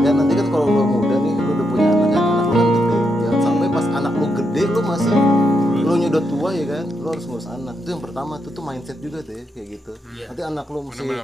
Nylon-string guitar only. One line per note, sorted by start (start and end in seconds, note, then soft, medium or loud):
0.00 0.29 F#2 medium
0.00 0.29 C#3 soft
0.00 0.36 F#3 soft
0.00 0.67 A#3 soft
0.00 1.02 C#4 soft
0.30 2.51 A#2 medium
0.67 1.76 G#3 soft
1.02 3.31 C#4 soft
1.39 2.14 F3 soft
1.77 2.91 G#3 soft
2.14 3.72 F3 soft
2.52 4.98 A#2 medium
2.92 4.14 G#3 soft
3.32 5.16 C#4 soft
3.72 4.59 F3 soft
4.15 5.11 G#3 soft
4.59 5.06 F3 soft
5.00 9.14 A#2 soft
5.06 9.21 F3 soft
5.11 9.26 G#3 soft
5.16 9.30 C#4 soft